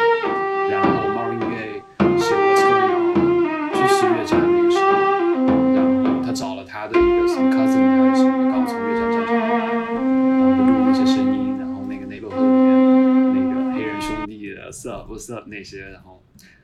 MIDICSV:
0, 0, Header, 1, 3, 480
1, 0, Start_track
1, 0, Tempo, 581395
1, 1640, Time_signature, 4, 2, 24, 8
1, 11773, End_track
2, 0, Start_track
2, 0, Title_t, "Horsehead fiddle"
2, 0, Program_c, 0, 110
2, 0, Note_on_c, 0, 70, 93
2, 197, Note_on_c, 0, 67, 82
2, 209, Note_off_c, 0, 70, 0
2, 1398, Note_off_c, 0, 67, 0
2, 1662, Note_on_c, 0, 65, 100
2, 1824, Note_on_c, 0, 70, 73
2, 1836, Note_off_c, 0, 65, 0
2, 1908, Note_on_c, 0, 67, 106
2, 1920, Note_off_c, 0, 70, 0
2, 2378, Note_on_c, 0, 65, 93
2, 2391, Note_off_c, 0, 67, 0
2, 2605, Note_off_c, 0, 65, 0
2, 2610, Note_on_c, 0, 65, 97
2, 2844, Note_on_c, 0, 63, 84
2, 2856, Note_off_c, 0, 65, 0
2, 3081, Note_off_c, 0, 63, 0
2, 3085, Note_on_c, 0, 67, 101
2, 3321, Note_on_c, 0, 63, 84
2, 3334, Note_off_c, 0, 67, 0
2, 3568, Note_on_c, 0, 65, 97
2, 3580, Note_off_c, 0, 63, 0
2, 3923, Note_on_c, 0, 67, 91
2, 3936, Note_off_c, 0, 65, 0
2, 4286, Note_on_c, 0, 65, 85
2, 4299, Note_off_c, 0, 67, 0
2, 4406, Note_on_c, 0, 60, 76
2, 4419, Note_off_c, 0, 65, 0
2, 5239, Note_off_c, 0, 60, 0
2, 5729, Note_on_c, 0, 65, 94
2, 6076, Note_on_c, 0, 60, 86
2, 6089, Note_off_c, 0, 65, 0
2, 7040, Note_on_c, 0, 58, 88
2, 7052, Note_off_c, 0, 60, 0
2, 8225, Note_on_c, 0, 60, 89
2, 8237, Note_off_c, 0, 58, 0
2, 9870, Note_off_c, 0, 60, 0
2, 10158, Note_on_c, 0, 60, 84
2, 11363, Note_on_c, 0, 63, 80
2, 11376, Note_off_c, 0, 60, 0
2, 11773, Note_off_c, 0, 63, 0
2, 11773, End_track
3, 0, Start_track
3, 0, Title_t, "Frame drum"
3, 209, Note_on_c, 9, 64, 57
3, 292, Note_off_c, 9, 64, 0
3, 451, Note_on_c, 9, 64, 23
3, 534, Note_off_c, 9, 64, 0
3, 689, Note_on_c, 9, 64, 69
3, 771, Note_off_c, 9, 64, 0
3, 1167, Note_on_c, 9, 64, 56
3, 1250, Note_off_c, 9, 64, 0
3, 1408, Note_on_c, 9, 64, 19
3, 1490, Note_off_c, 9, 64, 0
3, 1649, Note_on_c, 9, 64, 73
3, 1732, Note_off_c, 9, 64, 0
3, 1881, Note_on_c, 9, 64, 21
3, 1964, Note_off_c, 9, 64, 0
3, 2127, Note_on_c, 9, 64, 55
3, 2210, Note_off_c, 9, 64, 0
3, 2367, Note_on_c, 9, 64, 24
3, 2450, Note_off_c, 9, 64, 0
3, 2603, Note_on_c, 9, 64, 64
3, 2686, Note_off_c, 9, 64, 0
3, 3082, Note_on_c, 9, 64, 57
3, 3165, Note_off_c, 9, 64, 0
3, 3323, Note_on_c, 9, 64, 18
3, 3406, Note_off_c, 9, 64, 0
3, 3565, Note_on_c, 9, 64, 66
3, 3647, Note_off_c, 9, 64, 0
3, 3808, Note_on_c, 9, 64, 20
3, 3890, Note_off_c, 9, 64, 0
3, 4050, Note_on_c, 9, 64, 49
3, 4133, Note_off_c, 9, 64, 0
3, 4286, Note_on_c, 9, 64, 21
3, 4368, Note_off_c, 9, 64, 0
3, 4523, Note_on_c, 9, 64, 61
3, 4605, Note_off_c, 9, 64, 0
3, 4763, Note_on_c, 9, 64, 44
3, 4845, Note_off_c, 9, 64, 0
3, 4998, Note_on_c, 9, 64, 51
3, 5081, Note_off_c, 9, 64, 0
3, 5240, Note_on_c, 9, 64, 20
3, 5322, Note_off_c, 9, 64, 0
3, 11773, End_track
0, 0, End_of_file